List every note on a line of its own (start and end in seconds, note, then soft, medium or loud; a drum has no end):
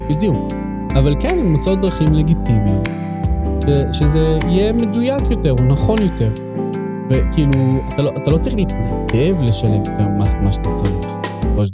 0.00 0.86 A1 loud
0.00 2.06 A2 medium
0.00 0.30 E3 medium
0.00 0.31 G3 medium
0.00 0.51 G3 medium
0.00 0.32 A3 medium
0.00 0.33 C4 medium
0.00 0.89 C4 medium
0.00 2.04 G4 medium
0.00 2.09 G4 medium
0.00 2.04 C5 medium
0.00 2.04 A5 medium
0.13 closed hi-hat medium
0.30 1.47 E3 medium
0.30 1.48 G3 medium
0.30 1.48 A3 medium
0.30 1.48 C4 medium
0.30 1.49 D4 medium
0.50 0.89 G3 medium
0.50 closed hi-hat medium
0.90 2.03 A1 loud
0.90 2.84 G3 medium
0.90 2.15 C4 medium
0.90 1.67 E4 medium
0.90 kick medium
0.90 closed hi-hat medium
1.29 finger snap loud
1.29 closed hi-hat medium
1.67 1.87 D4 medium
1.67 closed hi-hat medium
1.87 2.15 E4 medium
2.06 2.67 G1 loud
2.06 4.40 G2 medium
2.06 2.50 E3 medium
2.06 2.50 G3 medium
2.06 2.51 B3 medium
2.06 2.51 D4 medium
2.06 4.38 E4 medium
2.06 4.39 D5 medium
2.06 4.38 G5 medium
2.06 kick loud
2.06 closed hi-hat medium
2.10 2.52 G4 medium
2.46 4.01 B3 medium
2.46 closed hi-hat medium
2.64 2.84 A1 medium
2.64 3.23 E3 medium
2.64 2.72 F3 medium
2.64 3.24 B3 medium
2.64 3.24 D4 medium
2.64 3.25 E4 medium
2.72 3.27 G3 medium
2.85 3.62 E3 medium
2.85 finger snap loud
2.85 closed hi-hat medium
3.24 3.99 D2 loud
3.24 kick medium
3.24 closed hi-hat medium
3.42 4.40 E3 medium
3.42 4.41 G3 medium
3.42 4.41 B3 medium
3.42 4.42 D4 medium
3.42 4.42 G4 medium
3.62 4.01 E3 medium
3.62 closed hi-hat medium
4.02 4.77 G#1 loud
4.02 4.49 E3 medium
4.02 4.49 B3 medium
4.02 4.49 D4 medium
4.02 kick medium
4.02 closed hi-hat medium
4.40 5.18 G#2 medium
4.40 5.03 F3 medium
4.40 5.03 G#3 medium
4.40 5.04 B3 medium
4.40 5.04 D4 medium
4.40 5.18 F4 medium
4.40 5.05 G#4 medium
4.40 5.18 B4 medium
4.40 5.18 G#5 medium
4.40 finger snap loud
4.40 closed hi-hat medium
4.79 5.27 D4 medium
4.79 closed hi-hat medium
5.18 6.32 A1 loud
5.18 8.30 A2 medium
5.18 5.62 E3 medium
5.18 5.62 G3 medium
5.18 5.63 A3 medium
5.18 5.63 C4 medium
5.18 8.27 G4 medium
5.18 5.64 G4 medium
5.18 8.27 C5 medium
5.18 8.27 A5 medium
5.18 kick loud
5.18 closed hi-hat medium
5.57 7.13 C4 medium
5.57 closed hi-hat medium
5.76 6.35 E3 medium
5.76 6.35 G3 medium
5.76 6.36 A3 medium
5.76 6.36 C4 medium
5.76 6.37 G4 medium
5.97 6.74 G3 medium
5.97 finger snap loud
5.97 closed hi-hat medium
6.36 closed hi-hat medium
6.54 7.71 E3 medium
6.54 7.71 G3 medium
6.54 7.72 A3 medium
6.54 7.72 C4 medium
6.54 7.73 G4 medium
6.73 7.13 G3 medium
6.73 closed hi-hat medium
7.13 7.55 A1 loud
7.13 9.08 G3 medium
7.13 8.38 C4 medium
7.13 7.91 E4 medium
7.13 kick medium
7.13 closed hi-hat medium
7.52 7.74 A2 loud
7.52 finger snap loud
7.52 closed hi-hat medium
7.73 7.91 A1 medium
7.91 10.26 E4 medium
7.91 closed hi-hat medium
8.29 10.21 G1 loud
8.29 10.64 G2 medium
8.29 8.73 E3 medium
8.29 8.74 G3 medium
8.29 8.74 B3 medium
8.29 8.75 D4 medium
8.29 10.62 E4 medium
8.29 8.75 G4 medium
8.29 10.62 D5 medium
8.29 10.62 G5 medium
8.29 kick loud
8.29 closed hi-hat medium
8.69 10.25 B3 medium
8.69 closed hi-hat medium
8.88 9.46 E3 medium
8.88 9.47 G3 medium
8.88 9.47 B3 medium
8.88 9.48 D4 medium
8.88 9.48 A4 medium
9.08 9.85 E3 medium
9.08 finger snap loud
9.08 closed hi-hat medium
9.48 closed hi-hat medium
9.66 10.64 E3 medium
9.66 10.64 G3 medium
9.66 10.64 B3 medium
9.66 10.65 D4 medium
9.66 10.66 E4 medium
9.85 10.24 E3 medium
9.85 closed hi-hat medium
10.25 11.00 G#1 loud
10.25 10.72 E3 medium
10.25 10.72 B3 medium
10.25 10.73 D4 medium
10.25 kick medium
10.25 closed hi-hat medium
10.63 11.42 G#2 medium
10.63 11.26 F3 medium
10.63 11.27 G#3 medium
10.63 11.27 B3 medium
10.63 11.28 D4 medium
10.63 11.41 F4 medium
10.63 11.28 G#4 medium
10.63 11.41 B4 medium
10.63 11.41 G#5 medium
10.63 11.39 B5 medium
10.63 closed hi-hat medium
10.85 snare medium
11.03 11.50 D4 medium
11.03 closed hi-hat medium
11.24 snare medium
11.41 11.59 A1 loud
11.41 11.59 A2 medium
11.41 11.59 E3 medium
11.41 11.59 G3 medium
11.41 11.59 A3 medium
11.41 11.59 C4 medium
11.41 11.59 G4 medium
11.41 11.59 C5 medium
11.41 11.59 A5 medium
11.41 kick loud
11.41 closed hi-hat medium